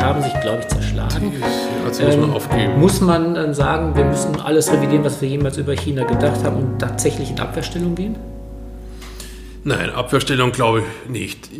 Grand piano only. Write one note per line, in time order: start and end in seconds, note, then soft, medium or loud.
0.00 0.18 G#3 medium
0.00 0.18 C#4 medium
0.00 0.19 F4 medium
0.00 0.17 F#4 medium
0.00 0.21 F#5 medium
0.23 0.34 F5 medium
0.35 0.69 D#5 medium
1.42 2.46 A#3 medium
1.42 2.47 B3 medium
1.42 2.47 C#4 medium
1.42 2.48 F#4 medium
2.50 2.80 A#3 medium
2.50 2.80 B3 medium
2.50 2.81 C#4 medium
2.50 2.81 F#4 medium
3.95 4.24 F#3 medium
3.95 4.25 G#3 medium
3.95 4.25 C#4 medium
3.95 4.26 F4 medium
4.67 4.96 F#3 medium
4.67 4.97 G#3 medium
4.67 4.97 C#4 medium
4.67 4.98 D#4 medium
6.01 6.13 A#4 medium
6.07 10.81 A#3 medium
6.07 10.83 B3 medium
6.15 10.85 C#4 medium
6.15 10.87 F#4 medium